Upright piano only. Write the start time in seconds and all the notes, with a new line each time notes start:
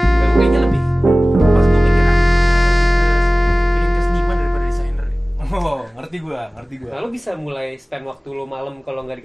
0.35 G3 C4 F4 A#4
1.04 G3 C4 F4 A4
1.35 F3 A#3
1.42 D#4 G#4